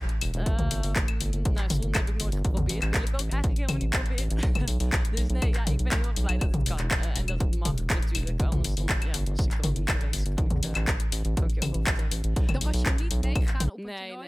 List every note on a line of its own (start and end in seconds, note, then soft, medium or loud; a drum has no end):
0.09 closed hi-hat soft
0.21 0.32 E1 loud
0.21 open hi-hat loud
0.21 claves medium
0.34 0.44 E1 medium
0.34 closed hi-hat soft
0.46 0.56 G1 loud
0.46 kick loud
0.46 closed hi-hat medium
0.58 0.69 D2 medium
0.58 closed hi-hat soft
0.58 mid tom medium
0.71 0.81 G1 loud
0.71 open hi-hat loud
0.83 0.94 G1 medium
0.83 open hi-hat medium
0.96 1.06 G1 loud
0.96 kick loud
0.96 clap loud
0.96 closed hi-hat soft
1.08 closed hi-hat medium
1.08 claves medium
1.21 1.31 G1 loud
1.21 open hi-hat loud
1.33 1.43 G1 medium
1.33 closed hi-hat soft
1.45 1.56 G1 loud
1.45 kick loud
1.45 closed hi-hat medium
1.58 clap soft
1.58 closed hi-hat soft
1.70 1.81 G1 medium
1.70 open hi-hat loud
1.70 mid tom medium
1.82 1.93 G1 medium
1.82 closed hi-hat soft
1.95 2.05 G1 loud
1.95 kick loud
1.95 clap loud
1.95 closed hi-hat medium
1.95 claves medium
2.07 closed hi-hat soft
2.20 2.30 G1 loud
2.20 open hi-hat loud
2.32 2.42 G1 medium
2.32 closed hi-hat soft
2.45 2.55 A1 loud
2.45 kick loud
2.45 closed hi-hat medium
2.57 2.67 E2 medium
2.57 closed hi-hat soft
2.57 mid tom medium
2.69 2.80 A1 loud
2.69 open hi-hat loud
2.82 2.92 A1 medium
2.82 clap soft
2.82 closed hi-hat soft
2.82 claves medium
2.94 3.04 A1 loud
2.94 kick loud
2.94 clap loud
2.94 closed hi-hat soft
3.07 closed hi-hat medium
3.19 3.29 A1 medium
3.19 open hi-hat loud
3.31 3.42 A1 medium
3.31 closed hi-hat soft
3.44 3.54 A1 loud
3.44 kick loud
3.44 closed hi-hat medium
3.56 closed hi-hat soft
3.68 3.79 A1 medium
3.68 open hi-hat loud
3.68 mid tom medium
3.68 claves medium
3.81 3.91 A1 medium
3.81 closed hi-hat soft
3.93 4.04 A1 loud
3.93 kick loud
3.93 clap loud
3.93 closed hi-hat medium
4.06 closed hi-hat soft
4.18 4.28 A1 loud
4.18 open hi-hat loud
4.30 4.41 A1 medium
4.30 closed hi-hat soft
4.43 4.53 B1 loud
4.43 kick loud
4.43 closed hi-hat medium
4.55 4.66 F#1 medium
4.55 closed hi-hat soft
4.55 mid tom medium
4.55 claves medium
4.68 4.78 B1 loud
4.68 open hi-hat loud
4.80 4.90 B1 medium
4.80 open hi-hat medium
4.92 5.03 B1 loud
4.92 kick loud
4.92 clap loud
4.92 closed hi-hat soft
5.05 closed hi-hat medium
5.17 5.28 B1 loud
5.17 open hi-hat loud
5.29 5.40 B1 medium
5.29 closed hi-hat soft
5.42 5.52 B1 loud
5.42 kick loud
5.42 closed hi-hat medium
5.42 claves medium
5.54 clap soft
5.54 closed hi-hat soft
5.67 5.77 B1 loud
5.67 open hi-hat loud
5.67 mid tom medium
5.79 5.90 B1 medium
5.79 closed hi-hat soft
5.92 6.02 B1 loud
5.92 kick loud
5.92 clap loud
5.92 closed hi-hat medium
6.04 closed hi-hat soft
6.16 6.27 B1 loud
6.16 open hi-hat loud
6.29 6.39 B1 medium
6.29 closed hi-hat soft
6.29 claves medium
6.41 6.52 E1 loud
6.41 kick loud
6.41 closed hi-hat medium
6.41 claves soft
6.54 6.64 B1 medium
6.54 closed hi-hat soft
6.54 mid tom medium
6.66 6.76 E1 loud
6.66 open hi-hat loud
6.78 6.89 E1 medium
6.78 clap soft
6.78 closed hi-hat soft
6.91 7.01 E1 loud
6.91 kick loud
6.91 clap loud
6.91 closed hi-hat soft
7.03 closed hi-hat medium
7.16 7.26 E1 medium
7.16 open hi-hat loud
7.28 7.38 E1 medium
7.28 closed hi-hat soft
7.28 claves medium
7.40 7.51 E1 loud
7.40 kick loud
7.40 closed hi-hat medium
7.53 closed hi-hat soft
7.65 7.76 E1 loud
7.65 open hi-hat loud
7.65 mid tom medium
7.78 7.88 E1 medium
7.78 closed hi-hat soft
7.90 8.00 E1 loud
7.90 kick loud
7.90 clap loud
7.90 closed hi-hat medium
8.02 closed hi-hat soft
8.15 8.25 E1 loud
8.15 open hi-hat loud
8.15 claves soft
8.27 8.38 E1 medium
8.27 closed hi-hat soft
8.40 8.50 G1 loud
8.40 kick loud
8.40 closed hi-hat medium
8.52 8.62 D2 medium
8.52 closed hi-hat soft
8.52 mid tom medium
8.64 8.75 G1 loud
8.64 open hi-hat loud
8.77 8.87 G1 medium
8.77 open hi-hat medium
8.89 8.99 G1 loud
8.89 kick loud
8.89 clap loud
8.89 closed hi-hat soft
9.02 closed hi-hat medium
9.02 claves soft
9.14 9.24 G1 loud
9.14 open hi-hat loud
9.26 9.37 G1 medium
9.26 closed hi-hat soft
9.39 9.49 G1 loud
9.39 kick loud
9.39 closed hi-hat medium
9.51 clap soft
9.51 closed hi-hat soft
9.63 9.74 G1 loud
9.63 open hi-hat loud
9.63 mid tom medium
9.76 9.86 G1 medium
9.76 closed hi-hat soft
9.88 9.99 G1 loud
9.88 kick loud
9.88 clap loud
9.88 closed hi-hat medium
9.88 claves medium
10.01 closed hi-hat soft
10.13 10.23 G1 loud
10.13 open hi-hat loud
10.26 10.36 G1 medium
10.26 closed hi-hat soft
10.38 10.48 A1 loud
10.38 kick loud
10.38 closed hi-hat medium
10.50 10.61 E2 medium
10.50 closed hi-hat soft
10.50 mid tom medium
10.63 10.73 A1 loud
10.63 open hi-hat loud
10.75 10.86 A1 medium
10.75 clap soft
10.75 closed hi-hat soft
10.75 claves medium
10.87 10.98 A1 loud
10.87 kick loud
10.87 clap loud
10.87 closed hi-hat soft
11.00 closed hi-hat medium
11.12 11.23 A1 medium
11.12 open hi-hat loud
11.25 11.35 A1 medium
11.25 closed hi-hat soft
11.37 11.47 A1 loud
11.37 kick loud
11.37 closed hi-hat medium
11.50 closed hi-hat soft
11.62 11.72 A1 loud
11.62 open hi-hat loud
11.62 mid tom medium
11.62 claves soft
11.74 11.85 A1 medium
11.74 closed hi-hat soft
11.87 11.97 A1 loud
11.87 kick loud
11.87 clap loud
11.87 closed hi-hat medium
11.99 closed hi-hat soft
12.11 12.22 A1 medium
12.11 open hi-hat loud
12.24 12.34 A1 medium
12.24 closed hi-hat soft
12.36 12.47 B1 loud
12.36 kick loud
12.36 closed hi-hat medium
12.49 12.59 F#1 medium
12.49 closed hi-hat soft
12.49 mid tom medium
12.49 claves medium
12.61 12.71 B1 loud
12.61 open hi-hat loud
12.74 12.84 B1 medium
12.74 open hi-hat medium
12.86 12.96 B1 loud
12.86 kick loud
12.86 clap loud
12.86 closed hi-hat soft
12.98 closed hi-hat medium
13.11 13.21 B1 loud
13.11 open hi-hat loud
13.23 13.33 B1 medium
13.23 closed hi-hat soft
13.35 13.46 B1 loud
13.35 kick loud
13.35 closed hi-hat medium
13.35 claves medium
13.48 clap soft
13.48 closed hi-hat soft
13.60 13.70 B1 medium
13.60 open hi-hat loud
13.60 mid tom medium